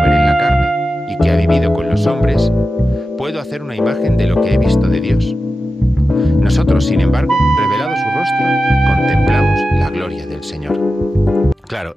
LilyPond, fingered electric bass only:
\new Staff \with { instrumentName = "Fingered electric bass" } { \clef bass \time 4/4 \key c \major \tempo 4 = 104 d,8 r16 c,16 r4 e,4 r16 gis,16 r16 bes,,16 | a,,8 r16 b,,16 r2 a,,8 r16 c,16 | b,,8 r16 a,,16 r4 b,,16 des,16 r16 dis,16 b,,8 des,16 r16 | c,8 r16 d,16 r2 c,8 r16 aes,,16 |
g,,8 r16 f,,16 r2 r16 g,,16 r16 des,16 | }